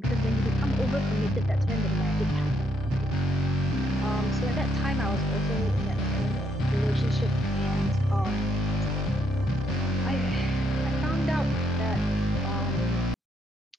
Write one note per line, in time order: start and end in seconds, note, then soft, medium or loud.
0.03 0.83 C1 medium
0.03 0.85 C2 medium
0.03 0.85 G2 medium
0.03 0.86 C3 loud
0.03 13.14 C4 medium
0.03 13.14 D5 medium
0.03 13.14 G5 medium
0.86 1.25 G1 loud
0.86 1.26 G2 medium
0.86 1.27 D3 medium
0.86 1.27 G3 loud
1.26 1.66 C1 medium
1.26 1.60 C2 medium
1.26 1.60 G2 medium
1.68 2.27 G#1 medium
1.68 2.28 G#2 loud
1.68 2.29 D#3 loud
1.68 2.29 G#3 loud
2.29 2.50 G1 medium
2.29 2.49 G2 medium
2.29 2.49 D3 loud
2.51 2.89 C1 medium
2.51 2.84 C2 medium
2.51 2.84 G2 medium
2.91 3.11 C1 medium
2.91 3.11 C2 medium
2.91 3.12 G2 medium
3.11 3.70 F#1 medium
3.11 3.71 F#2 medium
3.11 3.72 C#3 loud
3.11 3.72 F#3 loud
3.72 4.51 C1 medium
3.72 4.53 C2 medium
3.72 4.54 G2 medium
3.72 4.54 C3 medium
4.53 5.14 C#1 medium
4.53 5.15 C#2 loud
4.53 5.16 G#2 loud
4.53 5.16 C#3 loud
5.15 5.56 G1 medium
5.15 5.56 G2 medium
5.15 5.57 D3 medium
5.15 5.57 G3 medium
5.57 5.78 C1 medium
5.57 5.76 C2 medium
5.57 5.77 G2 medium
5.78 5.99 C1 medium
5.78 5.97 C2 medium
5.78 5.98 G2 medium
5.98 6.19 C1 loud
5.98 6.17 C2 medium
5.98 6.18 G2 medium
6.19 6.59 C1 medium
6.19 6.52 C2 medium
6.19 6.52 G2 medium
6.60 7.40 C1 loud
6.60 7.41 C2 loud
6.60 7.40 G2 loud
6.60 7.42 C3 loud
7.41 7.82 G1 loud
7.41 7.82 G2 medium
7.41 7.83 D3 medium
7.41 7.83 G3 medium
7.83 8.23 C1 medium
7.83 8.17 C2 medium
7.83 8.17 G2 medium
8.24 8.84 G#1 medium
8.24 8.86 G#2 medium
8.24 8.86 D#3 loud
8.24 8.86 G#3 loud
8.86 9.07 G1 loud
8.86 9.06 G2 medium
8.86 9.07 D3 loud
9.07 9.47 C1 medium
9.07 9.41 C2 medium
9.07 9.41 G2 medium
9.47 9.69 C1 medium
9.47 9.67 C2 medium
9.47 9.68 G2 medium
9.68 10.28 F#1 medium
9.68 10.29 F#2 medium
9.68 10.30 C#3 medium
9.68 10.30 F#3 loud
10.30 11.10 C1 loud
10.30 11.12 C2 medium
10.30 11.12 G2 medium
10.30 11.12 C3 loud
11.12 11.52 C#1 medium
11.12 11.52 C#2 medium
11.12 11.53 G#2 loud
11.12 11.53 C#3 loud
11.52 11.94 F1 medium
11.52 11.94 F2 medium
11.52 11.94 C3 loud
11.52 11.94 F3 loud
11.94 12.34 G#1 loud
11.94 12.35 G#2 medium
11.94 12.36 D#3 medium
11.94 12.36 G#3 loud
12.36 12.75 F#1 loud
12.36 12.76 F#2 loud
12.36 12.77 C#3 medium
12.36 12.77 F#3 medium
12.77 13.14 A#1 medium
12.77 13.14 A#2 loud
12.77 13.14 F3 loud
12.77 13.14 A#3 loud